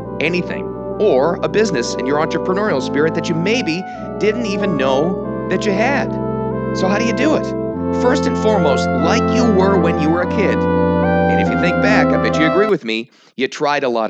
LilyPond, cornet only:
\new Staff \with { instrumentName = "Cornet" } { \time 6/8 \key a \dorian \tempo 4. = 47 b'8 a'8 g'8 b'4. | a'4 fis''8 e''8 d''16 cis''16 d''8 | c''8 b'8 a'8 c''4~ c''16 r16 | \key f \lydian a'4 f''8 e''8 d''16 c''16 d''8 |
b'4 g''8 f''8 e''16 d''16 e''8 | }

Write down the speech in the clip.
anything, or a business in your entrepreneurial spirit that you maybe didn't even know that you had. So, how do you do it? First and foremost, like you were when you were a kid, and if you think back, I bet you agree with me, you tried a lot